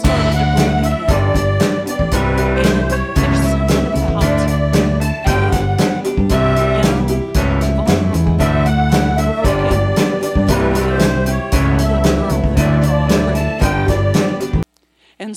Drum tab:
CC |x---------------|----------------|----------------|----------------|
HH |--x-x-x-x-x-x-x-|x-x-x-x-x-x-x-x-|x-x-x-x-x-x-x-x-|x-x-x-x-x-x-x-x-|
SD |----o-------o---|----o-----o-o---|----o-----o-o---|----o-----o-o---|
BD |o-------o-o----o|o-------o------o|o-------o-o----o|o-------o------o|

CC |----------------|----------------|----------------|
HH |x-x-x-x-x-x-x-x-|x-x-x-x-x-x-x-x-|x-x-x-x-x-x-x-x-|
SD |----o-------o---|----o-------o---|----o-----o-o---|
BD |o-------o-o----o|o-------o------o|o-------o-o----o|